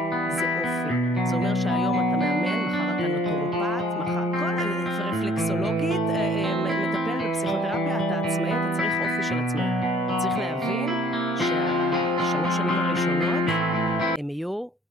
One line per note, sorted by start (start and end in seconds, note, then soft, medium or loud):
0.00 0.90 E3 medium
0.00 0.90 G3 medium
0.12 0.62 B3 medium
0.38 0.90 E4 medium
0.64 0.90 B3 medium
0.89 2.21 B2 medium
1.16 1.41 F#3 medium
1.42 1.93 F#3 medium
1.69 3.01 B3 medium
1.94 2.98 F#3 medium
2.21 2.72 D4 medium
2.46 3.00 F#4 medium
2.73 3.00 D4 medium
2.99 3.52 F3 medium
3.26 3.79 G#3 medium
3.53 4.05 F3 medium
3.80 5.11 G#3 medium
4.07 5.11 F3 medium
4.33 4.85 C4 medium
4.58 5.11 F4 medium
4.86 5.12 C4 medium
5.12 6.43 A2 medium
5.37 5.63 E3 medium
5.64 6.16 E3 medium
5.91 7.21 A3 medium
6.17 7.19 E3 medium
6.44 6.93 C4 medium
6.69 7.21 E4 medium
6.94 7.21 C4 medium
7.20 7.72 E3 medium
7.46 7.98 G3 medium
7.73 8.23 E3 medium
7.99 9.30 G3 medium
8.24 9.30 E3 medium
8.51 9.03 B3 medium
8.79 9.31 E4 medium
9.04 9.31 B3 medium
9.30 9.81 B2 medium
9.57 10.08 F#3 medium
9.83 10.35 B2 medium
10.09 10.35 F#3 medium
10.36 11.39 C3 medium
10.62 11.12 A#3 medium
10.88 11.40 E4 medium
11.13 11.39 A#3 medium
11.40 11.90 F3 medium
11.40 11.67 G#3 loud
11.40 11.67 C4 loud
11.40 11.64 F4 medium
11.66 11.91 G#3 medium
11.66 11.93 C4 medium
11.66 11.93 F4 medium
11.92 12.19 F3 medium
11.92 12.18 G#3 medium
11.92 12.18 C4 medium
11.92 12.17 F4 medium
12.18 12.43 F3 medium
12.18 12.43 G#3 medium
12.18 12.44 C4 medium
12.18 12.45 F4 loud
12.44 12.69 F3 medium
12.44 12.68 G#3 medium
12.44 12.68 C4 medium
12.44 12.67 F4 medium
12.69 12.94 F3 medium
12.69 12.95 G#3 medium
12.69 12.95 C4 medium
12.69 12.96 F4 loud
12.95 13.46 F3 medium
12.95 13.21 G#3 medium
12.95 13.20 C4 medium
12.95 13.19 F4 medium
13.21 13.47 G#3 medium
13.21 13.46 C4 medium
13.21 13.46 F4 medium
13.47 13.99 A2 medium
13.47 13.99 E3 loud
13.47 13.73 A3 medium
13.47 13.72 C4 loud
13.47 13.72 E4 loud
13.73 13.99 A3 medium
13.73 14.00 C4 medium
13.73 14.01 E4 medium
14.00 14.16 E3 medium
14.00 14.16 A3 medium
14.00 14.16 C4 medium
14.00 14.16 E4 loud